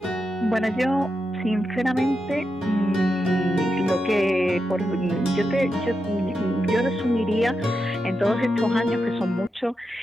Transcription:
Already playing: F#3
0.02 F#2 F#4
0.67 F#3
1.01 C#4
1.97 F#2 G#4
2.31 C#4
2.61 F#3 C#4
2.94 F#4
3.25 C#3 F#4
3.57 A#4
3.86 F#2 C#5
4.19 G#4
4.48 F#3 C#4
4.79 G#4
5.09 C#3 B3
5.26 C#4
5.43 G#4
5.72 F#2 C#4 D#4 A#4
6.04 D#4
6.35 F#3 C#4
6.68 A#4
6.98 F#2 C#4
7.31 D#4
7.62 A#2 C#5
7.94 F4
8.25 A#3 F4
8.58 A#4
8.87 F3 F4
9.21 F4

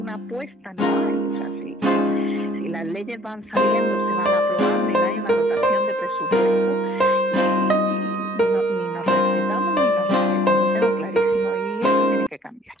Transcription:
Already playing: G3 C4 D4 F4 C5
0.78 G#3 C#4 D#4 F4
0.83 A#4
1.82 G#3 C#4 D#4 F4
1.86 C5
3.55 G#3 C4 D#4 F4 C5
3.59 A#4
4.26 D5
4.58 G#3 C4 D#4 F4
4.63 C5
4.95 C5
5.29 A#4
5.57 D5
5.63 C5
6.31 G3 C4 D#4 F4 A#4
6.35 A#4
7.00 C5
7.33 G3 C4 D#4 F4
7.38 C5
7.70 D#5
8.39 A#4
9.06 G3 C4 D4 F4 C5
9.10 A#4
9.77 D5
10.09 G3 C4 D4 F4
10.14 C5
10.47 C5
10.82 A#4
11.16 A#4
11.82 G#3 C#4 D#4 F4 C5
11.86 A#4

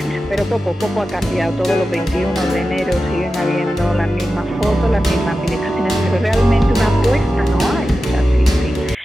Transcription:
Already playing: D2 D3 F3 A3 C4 D4 F4 A4
0.23 D2
0.37 G1 G3 B3 F4 A4, kick, ride
0.80 G3 A3 B3 D4 F4 A4, cross-stick, hi-hat pedal, ride
1.08 G1, ride
1.22 A1 G#3 A3 B3 C#4 E4 G#4 B4, kick, ride
1.65 A3 B3 C#4 G#4 B4, hi-hat pedal, ride
1.69 E3 C#4
1.94 G#3 C#4 E4 B4, ride
2.07 C#2 A3 C#4 G#4 B4, kick, ride
2.11 G#3 C#4 E4 B4
2.36 E3 B3 A4, snare, ride
2.40 C#4
2.49 A3 C#4 G#4 B4, hi-hat pedal
2.78 E3 B3 C#4 G#4, muted upright bass stroke, ride
2.92 D2 D3 A3 C4 D4 F4, kick, ride
3.22 F3 A3 C4 E4
3.34 D3 A3 C4 D4 F4, hi-hat pedal, ride
3.65 F3 C4 D4 A4
3.77 G1 G2 F3 G3 B3 D4 F4 B4, kick, ride
4.20 G2 F3 G3 B3 C#4 D4, cross-stick, hi-hat pedal, ride
4.48 C2 E3 F#3 B3 D4, muted upright bass stroke
4.62 C2 C3 E3 F#3 G3 B3 D4, kick, ride
4.66 E4
4.76 B1
4.90 G1
5.04 D2 C3 E3 G3 B3 D4 E4 F#4, kick, snare, hi-hat pedal, ride
5.09 F#3 E4
5.34 E3 G3 B3 D4
5.47 E2 C3 E3 F#3 B3 D4 E4 F#4, kick, ride
5.90 F#2 C3 F#3 B3 E4, kick, snare, hi-hat pedal, ride
6.33 F#1 E3 F#3 A#3 C#4 E4 G4, kick, ride
6.62 kick
6.75 G1 F#3 G3 A#3 C#4 E4 G4 A#4, kick, snare, hi-hat pedal, ride
7.03 E3 A#3 C#4 G4, ride
7.18 B1 F#3 A#3 E4 G4, kick
7.46 E3 G3 A#3 C#4 F#4, ride
7.60 C#2 F#3 A#3 E4 G4, kick, snare, hi-hat pedal, ride
7.89 kick, ride
8.03 B1 D3 A3 B3 C#4 D4 F#4 A4 C#5, kick, ride
8.46 D2 B3 D4 A4 C#5, kick, snare, hi-hat pedal, ride
8.75 D3 A3 B3 C#4 F#4, ride
8.88 A1 B3 D4 A4 C#5, kick, ride

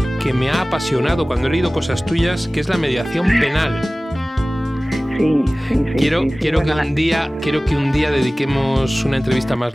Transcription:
0.00 A1 A3 C4 E4 A4
0.04 C5
0.19 A4
0.26 closed hi-hat
0.31 G4
0.53 E3 A3 C4 E4 A4, snare, closed hi-hat, tambourine
0.58 A4
0.81 closed hi-hat
0.96 C4 E4 A4
1.09 E1 B3 D4 E4 G#4, kick, closed hi-hat
1.36 E1 B3 D4 E4 B4 G#5, kick, closed hi-hat
1.64 B3 D4 G#4 E5, snare
1.91 B3 D4 G#4, mid tom
2.06 snare
2.18 A1 A3 C4 E4 A4, kick, crash
2.46 closed hi-hat
2.73 A3 C4 E4 A4, snare, closed hi-hat, tambourine
3.01 closed hi-hat
3.05 G4
3.28 A1, kick, closed hi-hat
3.33 E4
3.44 D4, muted fingered electric bass stroke
3.55 A1 A3 C4 E4 A4, kick, closed hi-hat
3.59 E4
3.83 snare, closed hi-hat, tambourine
4.10 E2, closed hi-hat
4.15 C4
4.26 muted fingered electric bass stroke
4.37 A1 A3 C4 E4 A4, kick, closed hi-hat
4.65 closed hi-hat
4.80 snare
4.92 A3 C4 E4 G4, snare, closed hi-hat, tambourine
5.19 closed hi-hat
5.47 A1, kick, closed hi-hat
5.74 A1 A3 C4 E4 A4, kick, closed hi-hat
6.01 snare, closed hi-hat, tambourine
6.29 closed hi-hat
6.56 D2 A3 D4 F4 A4, kick, closed hi-hat
6.84 closed hi-hat
7.11 A3 D4 F4 A4, snare, closed hi-hat, tambourine
7.39 closed hi-hat
7.44 G4
7.67 D2 D4, kick, closed hi-hat
7.85 D4
7.94 D2 A3 D4 F4 A4, kick, closed hi-hat
7.98 D4
8.22 snare, closed hi-hat, tambourine
8.49 A1 A3, closed hi-hat
8.63 muted fingered electric bass stroke
8.76 A1 A3 C4 E4 A4, kick, closed hi-hat
9.04 closed hi-hat
9.19 snare
9.31 A3 C4 E4 A4, snare, closed hi-hat, tambourine

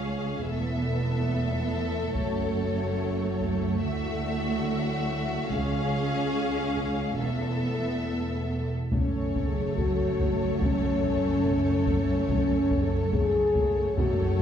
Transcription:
Already playing: C#2 G#3 C#4 F4 G#4 F5
0.48 E1 E2 A3 B3 E4 A4 E5
2.15 F#1 F#2 A3 F#4 C#5, taiko
3.40 taiko
3.82 D2 F#3 E4 F#4 E5
5.47 C#2 G#3 C#4 F4 G#4 F5, taiko
6.77 taiko
7.19 E1 E2 A3 B3 E4 A4 E5
8.92 F#1 F#2 A3 C#4 A4 C#5, taiko
9.36 taiko
9.48 G#4
9.76 F#4, taiko
10.20 taiko
10.59 C#4, taiko
11.03 taiko
11.46 taiko
11.87 taiko
12.27 C#4, taiko
12.71 taiko
12.84 A4
13.12 G#4, taiko
13.55 taiko
13.96 F#1 F#2 A3 F#4 A4 C#5, taiko

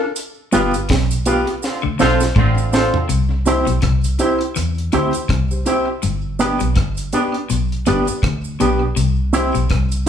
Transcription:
0.16 closed hi-hat, cabasa
0.52 G1 G2 B3 F4 G4 B4, closed hi-hat, cabasa
0.74 closed hi-hat, cabasa
0.89 B1 B2, kick, snare, closed hi-hat
1.11 closed hi-hat, cabasa
1.26 B3 F4 G4 B4, closed hi-hat, cabasa
1.47 closed hi-hat
1.62 D3 C4 F4, snare, cabasa
1.83 D2 D3
1.99 B1 B2 D3 C4 D4 F4 A4 C5, snare, cabasa
2.20 F4 C5, snare, cabasa
2.36 A1 A2 D3 C4 F4, kick, mid tom
2.58 cabasa
2.72 C4 D4 F4 A4 C5, snare, cabasa
2.94 floor tom
3.09 C2 C3, closed hi-hat, cabasa
3.45 C4 E4 G4 C5, closed hi-hat, cabasa
3.67 B1 B2, closed hi-hat, cabasa
3.82 C2 C3, kick, cross-stick, closed hi-hat
4.04 closed hi-hat, cabasa
4.19 C4 E4 G4 C5, closed hi-hat, cabasa
4.41 closed hi-hat
4.56 E2 E3, cross-stick, closed hi-hat, cabasa
4.78 closed hi-hat
4.92 D2 D3 C4 E4 G4 C5, closed hi-hat, cabasa
5.13 G4 C5, closed hi-hat, cabasa
5.29 C2 C3, kick, cross-stick, closed hi-hat
5.51 G4 C5, cabasa
5.66 C4 E4 G4 C5, closed hi-hat, cabasa
6.03 G1 G2, closed hi-hat, cabasa
6.39 B3 D4 G4 B4, closed hi-hat, cabasa
6.60 B1 B2, closed hi-hat, cabasa
6.76 G1 G2, kick, cross-stick, closed hi-hat
6.97 closed hi-hat, cabasa
7.13 B3 D4 G4 B4, closed hi-hat, cabasa
7.34 closed hi-hat
7.50 B1 B2, closed hi-hat, cabasa
7.72 closed hi-hat
7.86 G1 G2 B3 D4 G4 B4, closed hi-hat, cabasa
8.07 G4 B4, muted clean electric guitar stroke, closed hi-hat, cabasa
8.23 D2 D3, kick, cross-stick, closed hi-hat
8.44 cabasa
8.60 B1 B2 B3 D4 G4 B4, closed hi-hat, cabasa
8.96 C2 C3, closed hi-hat, cabasa
9.33 C4 E4 G4 C5, closed hi-hat, cabasa
9.54 B1 B2, closed hi-hat, cabasa
9.70 C2 C3, kick, cross-stick, closed hi-hat
9.92 closed hi-hat, cabasa

